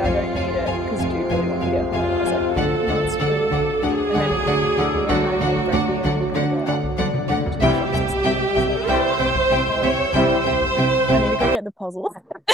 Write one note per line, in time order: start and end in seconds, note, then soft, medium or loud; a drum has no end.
0.00 2.52 F2 medium
0.00 0.23 F2 loud
0.00 2.53 C3 medium
0.00 2.53 G#3 medium
0.00 2.52 C4 medium
0.00 2.53 F4 medium
0.00 2.53 C5 loud
0.00 2.53 F5 medium
0.00 2.22 C7 soft
0.00 0.57 C#7 soft
0.00 taiko loud
0.04 0.12 F1 medium
0.04 0.12 F2 medium
0.04 1.59 F4 medium
0.04 0.12 F5 medium
0.04 0.13 G#5 medium
0.35 0.44 F1 medium
0.35 0.44 F2 medium
0.35 0.55 F2 medium
0.35 0.44 F5 medium
0.35 0.44 G#5 medium
0.35 taiko low medium
0.51 taiko medium
0.57 1.58 D7 soft
0.67 0.75 F1 medium
0.67 0.75 F2 medium
0.67 0.86 F2 medium
0.67 0.75 F5 medium
0.67 0.75 G#5 medium
0.98 1.07 F1 medium
0.98 1.07 F2 medium
0.98 1.18 F2 medium
0.98 1.07 F5 medium
0.98 1.07 G#5 medium
0.98 taiko medium
1.30 1.38 F1 medium
1.30 1.38 F2 medium
1.30 1.50 F3 medium
1.30 1.38 F5 medium
1.30 1.39 G#5 medium
1.62 1.70 F1 medium
1.62 1.70 F2 medium
1.62 1.81 F2 medium
1.62 1.70 F5 medium
1.62 1.71 G#5 medium
1.78 taiko medium
1.93 2.02 F1 medium
1.93 2.01 F2 medium
1.93 2.13 F2 medium
1.93 2.53 F4 loud
1.93 2.01 F5 medium
1.93 2.02 G#5 medium
2.09 taiko low medium
2.25 2.33 F1 medium
2.25 2.33 F2 medium
2.25 2.45 F2 medium
2.25 2.33 F5 medium
2.25 2.34 G#5 medium
2.41 taiko low medium
2.56 2.65 D2 medium
2.56 7.62 D2 medium
2.56 7.45 D3 medium
2.56 2.65 D3 medium
2.56 2.76 D3 loud
2.56 7.45 F#3 medium
2.56 7.45 A3 medium
2.56 7.45 F#4 medium
2.56 7.62 F#4 medium
2.56 3.83 A4 loud
2.56 2.65 D5 medium
2.56 7.62 D5 medium
2.56 2.65 F#5 medium
2.56 7.62 F#5 medium
2.56 2.66 F#5 medium
2.56 7.26 A5 medium
2.56 taiko medium
2.88 2.96 D2 medium
2.88 2.96 D3 medium
2.88 3.08 D3 medium
2.88 2.98 D5 medium
2.88 2.97 F#5 medium
2.88 taiko low medium
3.04 taiko medium
3.20 3.28 D2 medium
3.20 3.28 D3 medium
3.20 3.39 D3 medium
3.20 3.28 D5 medium
3.20 3.28 F#5 medium
3.20 7.27 D6 medium
3.51 3.60 D2 medium
3.51 3.59 D3 medium
3.51 3.70 D3 loud
3.51 3.60 D5 medium
3.51 3.59 F#5 medium
3.51 3.60 F#5 medium
3.51 taiko medium
3.82 3.91 D2 medium
3.82 3.90 D3 medium
3.82 4.02 D4 medium
3.82 5.09 G#4 loud
3.82 3.91 D5 medium
3.82 3.91 F#5 medium
3.82 3.92 F#5 medium
4.14 4.23 D2 medium
4.14 4.23 D3 medium
4.14 4.34 D3 medium
4.14 4.22 D5 medium
4.14 4.22 F#5 medium
4.14 4.23 F#5 medium
4.30 taiko medium
4.46 4.54 D2 medium
4.46 4.65 D3 medium
4.46 4.54 D3 medium
4.46 4.54 D5 medium
4.46 4.54 F#5 medium
4.46 4.55 F#5 medium
4.62 taiko low medium
4.77 4.85 D2 medium
4.77 4.85 D3 medium
4.77 4.97 D3 medium
4.77 8.68 E4 medium
4.77 4.85 D5 medium
4.77 4.86 F#5 medium
4.77 4.87 F#5 medium
4.77 8.69 E6 medium
4.94 taiko low medium
5.09 5.17 D2 medium
5.09 5.17 D3 loud
5.09 5.28 D3 loud
5.09 6.64 F#4 loud
5.09 5.17 D5 medium
5.09 5.17 F#5 medium
5.09 taiko medium
5.40 5.49 D2 medium
5.40 5.48 D3 medium
5.40 5.60 D3 medium
5.40 5.49 D5 medium
5.40 5.49 F#5 medium
5.40 5.50 F#5 medium
5.40 taiko low medium
5.57 taiko medium
5.72 5.80 D2 loud
5.72 5.80 D3 medium
5.72 5.92 D3 medium
5.72 5.80 D5 medium
5.72 5.80 F#5 medium
5.72 5.82 F#5 medium
6.04 6.12 D2 medium
6.04 6.12 D3 medium
6.04 6.24 D3 loud
6.04 6.12 D5 medium
6.04 6.12 F#5 medium
6.04 6.13 F#5 medium
6.04 taiko medium
6.35 6.43 D2 medium
6.35 6.43 D3 medium
6.35 6.55 D4 medium
6.35 6.43 D5 medium
6.35 6.43 F#5 medium
6.35 6.44 F#5 medium
6.67 6.75 D2 medium
6.67 6.75 D3 medium
6.67 6.87 D3 medium
6.67 6.75 D5 medium
6.67 6.75 F#5 medium
6.83 taiko medium
6.98 7.06 D2 medium
6.98 7.07 D3 medium
6.98 7.18 D3 medium
6.98 8.89 D4 medium
6.98 7.06 D5 medium
6.98 8.89 D5 medium
6.98 7.06 F#5 medium
6.98 taiko high medium
7.14 taiko mid loud
7.28 7.38 D2 medium
7.28 7.38 D3 medium
7.28 7.50 D3 medium
7.28 7.37 D5 medium
7.28 7.36 F#5 medium
7.28 7.39 F#5 medium
7.28 taiko mid loud
7.46 taiko low loud
7.60 7.69 C2 loud
7.60 11.55 C2 medium
7.60 7.69 C3 loud
7.60 7.81 C3 loud
7.60 7.84 E3 medium
7.60 7.84 G3 medium
7.60 7.84 C4 medium
7.60 7.84 E4 medium
7.60 11.55 E4 medium
7.60 8.84 G4 loud
7.60 7.69 E5 medium
7.60 11.55 E5 medium
7.60 7.70 G5 medium
7.60 11.55 G5 medium
7.60 11.55 E6 medium
7.60 11.55 G6 medium
7.60 taiko loud
7.92 8.00 C2 medium
7.92 8.01 C3 medium
7.92 8.13 C3 medium
7.92 8.01 E5 medium
7.92 8.02 G5 medium
7.92 taiko low medium
8.09 taiko medium
8.24 8.32 C2 loud
8.24 8.33 C3 medium
8.24 8.44 C3 medium
8.24 8.33 E5 medium
8.24 8.32 G5 medium
8.55 8.64 C2 medium
8.55 8.75 C3 loud
8.55 8.64 C3 medium
8.55 11.55 E5 medium
8.55 8.64 E5 medium
8.55 8.64 G5 medium
8.55 taiko medium
8.87 8.95 C2 loud
8.87 8.96 C3 medium
8.87 9.10 E3 medium
8.87 9.10 G3 medium
8.87 9.07 C4 medium
8.87 9.11 C4 medium
8.87 9.11 E4 medium
8.87 9.83 C5 loud
8.87 8.96 E5 medium
8.87 8.96 G5 medium
9.19 9.28 C2 medium
9.19 9.27 C3 medium
9.19 9.39 C3 medium
9.19 9.27 E5 medium
9.19 9.28 G5 medium
9.35 taiko medium
9.50 9.59 C2 medium
9.50 9.70 C3 medium
9.50 9.59 C3 loud
9.50 9.59 E5 medium
9.50 9.60 G5 medium
9.68 taiko low medium
9.82 9.91 C2 medium
9.82 10.01 C3 medium
9.82 9.91 C3 medium
9.82 10.15 C#5 loud
9.82 9.91 E5 medium
9.82 9.91 G5 medium
9.99 taiko low medium
10.14 10.22 C2 loud
10.14 10.22 C3 loud
10.14 10.33 C3 loud
10.14 10.37 E3 medium
10.14 10.37 G3 medium
10.14 10.37 C4 medium
10.14 10.37 E4 medium
10.14 11.38 C5 loud
10.14 10.22 E5 medium
10.14 10.22 G5 medium
10.14 taiko loud
10.45 10.54 C2 medium
10.45 10.65 C3 medium
10.45 10.54 C3 medium
10.45 10.54 E5 medium
10.45 10.53 G5 medium
10.45 taiko low medium
10.62 taiko medium
10.78 10.86 C2 medium
10.78 10.86 C3 medium
10.78 10.97 C3 medium
10.78 10.86 E5 medium
10.78 10.86 G5 medium
11.09 11.17 C2 medium
11.09 11.28 C3 loud
11.09 11.18 C3 medium
11.09 11.18 E5 medium
11.09 11.17 G5 medium
11.09 taiko medium
11.40 11.49 C2 medium
11.40 11.49 C3 medium
11.40 11.55 E3 medium
11.40 11.55 G3 medium
11.40 11.55 C4 medium
11.40 11.55 E4 medium
11.40 11.55 C5 loud
11.40 11.49 E5 medium
11.40 11.48 G5 medium